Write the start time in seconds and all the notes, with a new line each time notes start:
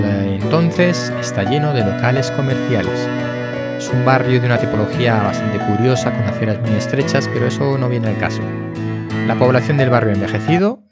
Already playing: A2 E3 A3 D4 E4 A4 B4
0.08 D3
0.40 A2 A3 D4 F#4 A4 B4 D5
0.75 B2 F#3 F#4 B4
1.10 B3 D4 D5
1.46 D4 F#5
1.80 B2 B3 E5
2.15 D3 B4 E5
2.50 B2 B3 D4 F#4
2.84 B2 F#3 D4 F#4 B4
3.18 B3 D4 D5
3.53 D4 C#5
3.87 B2 B3 D4 F#4 B4
4.24 D3
4.56 B2 B3 D4 F#4 A4 B4 E5
4.91 B2 E3 A3 B3 E4 A4
5.25 A3 E5
5.29 E4
5.60 B3 F#5
5.95 B2 A3 B3 E5
6.29 E3 D5
6.64 B2 A3 B3 E4 A4 C#5
6.99 A2 E3 E4 F#4 A4 B4
7.35 B3 C#4
7.69 C#4 E4
8.02 A2 B3 F#4
8.41 E3
8.74 A2 B3 C#4 E4 A4
9.09 A2 E3 B3 E4 A4
9.44 B3 E4
9.78 E4 E5
10.14 A2 B3
10.48 E3 F#5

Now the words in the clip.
de entonces, está lleno de locales comerciales. Es un barrio de una tipología bastante curiosa con aceras muy estrechas, pero eso no viene al caso. La población del barrio ha envejecido,